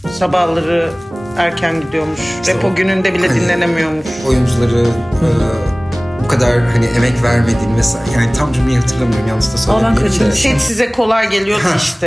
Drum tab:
CC |----------------|----------------|x---------------|----------------|
HH |----------------|----------------|--x-x-x-x-x-x-x-|x-x-x-x-x-x-x-x-|
CP |----------------|----------------|----x-------x---|----x-------x---|
SD |----------------|--------oo-oo-oo|----o----o--o---|----o-------o---|
BD |----------------|----------------|o-----o-o-o-----|o-------o-o---o-|

CC |----------------|
HH |x-x-x-x-x-x-x-x-|
CP |----x-------x---|
SD |----o----o--o---|
BD |o-----o-o-o-----|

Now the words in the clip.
Sabahları erken gidiyormuş. İşte Repo o- gününde bile hani- dinlenemiyormuş. Oyuncuları e, bu kadar hani emek vermediğini vesaire yani tam cümleyi hatırlamıyorum yanlış da söylemeyeyim de. Set size kolay geliyordu işte.